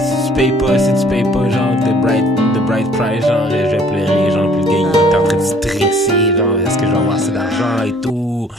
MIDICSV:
0, 0, Header, 1, 3, 480
1, 0, Start_track
1, 0, Key_signature, -2, "minor"
1, 0, Tempo, 568182
1, 1286, Time_signature, 3, 2, 24, 8
1, 6844, End_track
2, 0, Start_track
2, 0, Title_t, "Nylon-string guitar"
2, 0, Program_c, 0, 24
2, 0, Note_on_c, 0, 48, 60
2, 0, Note_on_c, 0, 62, 48
2, 92, Note_on_c, 0, 63, 49
2, 326, Note_on_c, 0, 67, 52
2, 562, Note_off_c, 0, 62, 0
2, 564, Note_on_c, 0, 55, 52
2, 572, Note_on_c, 0, 62, 52
2, 1044, Note_off_c, 0, 67, 0
2, 1053, Note_on_c, 0, 67, 48
2, 1253, Note_off_c, 0, 55, 0
2, 1255, Note_off_c, 0, 63, 0
2, 1257, Note_off_c, 0, 62, 0
2, 1274, Note_off_c, 0, 48, 0
2, 1285, Note_on_c, 0, 48, 56
2, 1288, Note_off_c, 0, 67, 0
2, 1293, Note_on_c, 0, 60, 52
2, 1531, Note_on_c, 0, 63, 50
2, 1763, Note_on_c, 0, 69, 51
2, 1995, Note_off_c, 0, 60, 0
2, 1999, Note_on_c, 0, 57, 58
2, 2005, Note_on_c, 0, 60, 49
2, 2465, Note_off_c, 0, 69, 0
2, 2475, Note_on_c, 0, 69, 48
2, 2686, Note_off_c, 0, 57, 0
2, 2686, Note_off_c, 0, 69, 0
2, 2689, Note_off_c, 0, 60, 0
2, 2690, Note_off_c, 0, 63, 0
2, 2712, Note_off_c, 0, 48, 0
2, 2716, Note_on_c, 0, 50, 56
2, 2721, Note_on_c, 0, 62, 52
2, 2958, Note_on_c, 0, 66, 45
2, 3204, Note_on_c, 0, 69, 46
2, 3434, Note_off_c, 0, 62, 0
2, 3439, Note_on_c, 0, 54, 54
2, 3444, Note_on_c, 0, 62, 50
2, 3931, Note_off_c, 0, 69, 0
2, 3938, Note_on_c, 0, 70, 49
2, 4142, Note_off_c, 0, 54, 0
2, 4143, Note_off_c, 0, 50, 0
2, 4143, Note_off_c, 0, 66, 0
2, 4145, Note_off_c, 0, 62, 0
2, 4147, Note_off_c, 0, 70, 0
2, 4172, Note_on_c, 0, 70, 94
2, 4178, Note_on_c, 0, 43, 61
2, 4428, Note_on_c, 0, 62, 40
2, 4644, Note_off_c, 0, 43, 0
2, 4900, Note_off_c, 0, 70, 0
2, 4907, Note_on_c, 0, 67, 90
2, 5143, Note_off_c, 0, 62, 0
2, 5147, Note_on_c, 0, 65, 83
2, 5382, Note_on_c, 0, 58, 40
2, 5621, Note_off_c, 0, 58, 0
2, 5622, Note_on_c, 0, 48, 66
2, 5623, Note_off_c, 0, 65, 0
2, 5625, Note_off_c, 0, 67, 0
2, 5627, Note_on_c, 0, 63, 73
2, 5869, Note_on_c, 0, 60, 43
2, 6097, Note_off_c, 0, 48, 0
2, 6341, Note_off_c, 0, 60, 0
2, 6345, Note_on_c, 0, 60, 47
2, 6811, Note_on_c, 0, 67, 44
2, 6844, Note_off_c, 0, 60, 0
2, 6844, Note_off_c, 0, 63, 0
2, 6844, Note_off_c, 0, 67, 0
2, 6844, End_track
3, 0, Start_track
3, 0, Title_t, "Muted nylon-string guitar strokes"
3, 4654, Note_on_c, 9, 29, 60
3, 4738, Note_off_c, 9, 29, 0
3, 5140, Note_on_c, 9, 29, 59
3, 5224, Note_off_c, 9, 29, 0
3, 6095, Note_on_c, 9, 29, 59
3, 6180, Note_off_c, 9, 29, 0
3, 6571, Note_on_c, 9, 29, 58
3, 6655, Note_off_c, 9, 29, 0
3, 6844, End_track
0, 0, End_of_file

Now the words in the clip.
tu payes pas, si tu payes pas, genre, de bride, de bride price, genre, je vais pleurer, genre, puis le gars, il est en train de stresser, genre, est-ce que je vais avoir assez d'argent et tout?